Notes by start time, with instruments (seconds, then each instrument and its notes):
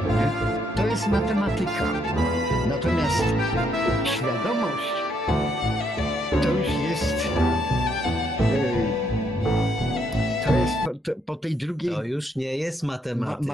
0.00 grand piano G#1
0.04 grand piano A1 A2 F3 A3 D4 A4, double bass A1, violin F4
0.09 bandoneon F5
0.40 grand piano A1 A2 F3 A3 D4 A4, double bass A1
0.75 grand piano A1 A2 E3 A3 C#4 A4, double bass A1, violin A4, bandoneon A5
0.89 violin A#4, bandoneon A#5
1.01 violin A4, bandoneon A5
1.11 double bass D2, grand piano D2 D3 F3 A3 D4 A4, violin G4, bandoneon G5
1.22 violin F4, bandoneon F5
1.35 violin D4, bandoneon D5
1.46 double bass A1, grand piano A1 A2 F3 A3 D4 A4, violin E4, bandoneon E5
1.65 violin F4, bandoneon F5
1.81 double bass D2, grand piano D2 D3 F3 A3 D4 A4
1.93 violin G4, bandoneon G5
1.98 double bass D2
2.03 grand piano C#2 D2, violin A4, bandoneon A5
2.12 grand piano D#2 E3, double bass E2, violin B4
2.16 grand piano E2 G#3 B3 G#4, bandoneon B5
2.50 double bass B1, grand piano B1 B2 E3 G#3 B3 G#4
2.85 double bass E2, grand piano E2 E3 G#3 B3 G#4, violin E4, bandoneon E5
3.02 double bass G1, violin A#4, bandoneon A#5
3.06 grand piano F#1 G1
3.15 grand piano G#1 A1 A2 E3 A3 C#4
3.19 double bass A1, grand piano A4, violin A4, bandoneon A5
3.39 violin G4, bandoneon G5
3.53 double bass E1, grand piano E1 E2 E3 A3 C#4 A4, violin F4, bandoneon F5
3.72 violin E4, bandoneon E5
3.87 double bass A1, grand piano A1 A2 E3 A3 C#4 A4
4.06 violin C#4, bandoneon C#5
4.23 bandoneon D5
4.92 violin G4
5.10 violin A4
5.27 grand piano D2 D3 E3 A3 D4 F#4, double bass D2, violin F#5
5.63 grand piano A1 A2, double bass A1
5.81 violin E5
5.97 grand piano D2 D3, double bass D2, violin D5
6.32 double bass D2, grand piano D2 D3 B3 C#4 F#4, violin C#5
6.50 violin B4
6.67 double bass D2, grand piano D2 D3, violin A4
7.01 double bass D2, grand piano D2 D3, violin C#5
7.19 double bass D2, violin D5
7.24 grand piano C#2 D2
7.31 grand piano D#2, double bass E2
7.35 grand piano E2 E3 G3 B3 G4, violin A5
7.70 double bass B1, grand piano B1 B2
7.87 violin G5
8.04 grand piano E2 E3, double bass E2, violin F#5
8.39 grand piano A1 A2 E3 B3 C#4 A4, double bass A1, violin E5
8.55 violin C#5
8.73 double bass E1, grand piano E1 E2, violin B4
9.09 double bass A1, grand piano A1 A2
9.26 double bass G1
9.32 grand piano F#1
9.37 grand piano G1 G#1
9.43 double bass A1, grand piano A1 A2 E3 A3 C#4 A4, violin F#5
9.79 double bass E1, grand piano E1 E2
9.96 violin E5
10.13 double bass A1, grand piano A1 A2, violin E5
10.47 double bass B1, grand piano B1 B2 F#3 B3 D4 A4, violin A5
10.82 grand piano F#1 F#2, double bass F#1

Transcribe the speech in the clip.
Nie? To jest matematyka. Natomiast e, świadomość to już jest. e, To jest po, to, po tej drugiej To już nie jest ma, matematyka.